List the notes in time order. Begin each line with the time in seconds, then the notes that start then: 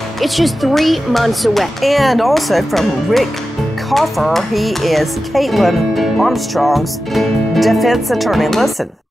Already playing: A2 C#4
0.00 E5
0.18 F5, clap
0.38 A2 E5, cajon bass
0.60 D5
0.78 C#5, cajon slap, clap
0.97 C#4 A4, cajon bass
1.17 A4, cajon bass, clap
1.38 A2
1.57 A#2, cajon slap, clap
1.77 C#3, clap
1.96 D3 A3 D4 F4 A4, cajon bass
2.17 F4
2.37 G4, cajon slap, clap
2.57 A3 A4, cajon bass
2.77 C#5, cajon bass, cajon slap, clap
2.96 A2 D5
3.17 F4, cajon slap, clap
3.37 D4, clap
3.56 A2 A4, cajon bass
3.97 cajon slap, clap
4.17 A3, cajon bass
4.36 cajon slap, clap
4.57 E3, cajon bass
4.76 cajon bass, clap
4.96 C#4, cajon bass, clap
5.16 muted nylon-string guitar stroke, cajon bass, cajon slap
5.37 cajon slap
5.47 E3 A3 C#4 E4 A4
5.51 E3 A3 C#4 E4 A4
5.56 A2 E3 A3 C#4 E4 A4, cajon slap
5.76 cajon bass
5.95 A2 E3 A3 C#4 E4 A4
6.16 A3 C#4 E4 A4
6.35 muted nylon-string guitar stroke, cajon slap
6.56 A3 C#4 E4 A4
6.75 muted nylon-string guitar stroke, cajon bass
7.05 E3 A3 C#4 E4 A4
7.10 A2 E3 A3 C#4 E4 A4
7.14 E3 A3 C#4 E4 A4, cajon slap
7.35 cajon bass
7.55 A2 E3 A3 C#4 E4 A4
7.76 A3 C#4 E4 A4
7.94 muted nylon-string guitar stroke, cajon bass, cajon slap
8.14 A3 C#4 E4 A4
8.33 D3 A3 D4 F4 A4, cajon bass, cajon slap
8.53 D4 F4 A4, clap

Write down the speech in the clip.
It's just three months away. And also from Rick Cofer, he is Kaitlin Armstrong's defense attorney. Listen.